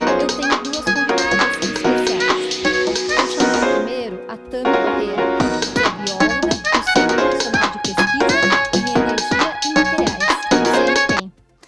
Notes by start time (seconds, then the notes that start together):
Already playing: A#1 G#5 D#6, riser
0.07 C#4 F4 G#4 C5, tambourine
0.20 closed hi-hat
0.29 cross-stick, open hi-hat, tambourine
0.43 G#5, closed hi-hat, tambourine
0.51 clap, tambourine
0.65 open hi-hat
0.73 open hi-hat, tambourine
0.87 D#1 G#5, closed hi-hat, tambourine
0.96 D#4 G#5, tambourine
1.05 C#4 F4 F#4 A#4 C#5, cross-stick, closed hi-hat
1.18 C#5, open hi-hat, tambourine
1.31 D#1, closed hi-hat, tambourine
1.40 clap, tambourine
1.54 closed hi-hat
1.62 D#1, open hi-hat, tambourine
1.76 cross-stick, closed hi-hat, tambourine
1.84 G#1 B3 D#4 F#4 A#4, tambourine
1.98 closed hi-hat
2.07 cross-stick, open hi-hat, tambourine
2.14 B4
2.20 B4, closed hi-hat, tambourine
2.29 G#5, clap, tambourine
2.51 open hi-hat, tambourine
2.65 B1 C#5, closed hi-hat, tambourine
2.73 C#5, tambourine
2.87 C#2, closed hi-hat
2.96 cross-stick, open hi-hat, tambourine
3.09 D#5, closed hi-hat, tambourine
3.18 clap, tambourine
3.31 closed hi-hat
3.40 A#1 B3 D#4 F#4 A#4, open hi-hat, tambourine
3.54 B3 D#4 F#4 A#4, closed hi-hat, tambourine
3.62 C#4 F4 G#4 C5
4.51 swell
4.65 C#4 F4 F#4 A#4
4.73 C#4 F4 F#4 A#4
4.87 C#4 F4 F#4 A#4
5.18 C#4 F4 F#4 A#4
5.40 G#1 B3 D#4 F#4 A#4 G#5, kick, crash, tambourine, impact
5.54 closed hi-hat
5.62 cross-stick, open hi-hat, tambourine
5.76 B4, kick, closed hi-hat, tambourine
5.85 clap, tambourine
6.07 open hi-hat, tambourine
6.20 B1 C#5, closed hi-hat, tambourine
6.29 C#5, tambourine
6.43 C#2, closed hi-hat
6.51 kick, cross-stick, open hi-hat, tambourine
6.65 D#5, closed hi-hat, tambourine
6.73 clap, tambourine
6.87 F#5, closed hi-hat
6.96 A#1 B3 D#4 F#4 A#4 F#5, open hi-hat, tambourine
7.09 B3 D#4 F#4 A#4, closed hi-hat, tambourine
7.18 C#4 F4 G#4 C5, tambourine
7.32 closed hi-hat
7.40 cross-stick, open hi-hat, tambourine
7.54 G#5, kick, closed hi-hat, tambourine
7.62 clap, tambourine
7.84 kick, open hi-hat, tambourine
7.98 D#1 G#5, clap, closed hi-hat, tambourine
8.07 G#5, tambourine
8.20 C#4 F4 F#4 A#4, cross-stick, closed hi-hat
8.29 C#5, kick, open hi-hat, tambourine
8.43 D#1, closed hi-hat, tambourine
8.51 clap, tambourine
8.65 closed hi-hat
8.73 D#1, open hi-hat, tambourine
8.87 closed hi-hat, tambourine
8.95 G#1 B3 D#4 F#4 A#4, kick, tambourine
9.09 closed hi-hat
9.18 cross-stick, open hi-hat, tambourine
9.31 B4, kick, closed hi-hat, tambourine
9.40 clap, tambourine
9.62 open hi-hat, tambourine
9.76 B1 C#5, closed hi-hat, tambourine
9.85 C#5, tambourine
9.98 C#2, closed hi-hat
10.07 kick, cross-stick, open hi-hat, tambourine
10.20 D#5, closed hi-hat, tambourine
10.29 clap, tambourine
10.43 closed hi-hat
10.51 A#1 B3 D#4 F#4 A#4, open hi-hat, tambourine
10.65 B3 D#4 F#4 A#4, closed hi-hat, tambourine
10.73 C#4 F4 G#4 C5, tambourine
10.87 C#5, closed hi-hat
10.96 C#5, cross-stick, open hi-hat, tambourine
11.09 C#5, kick, closed hi-hat, tambourine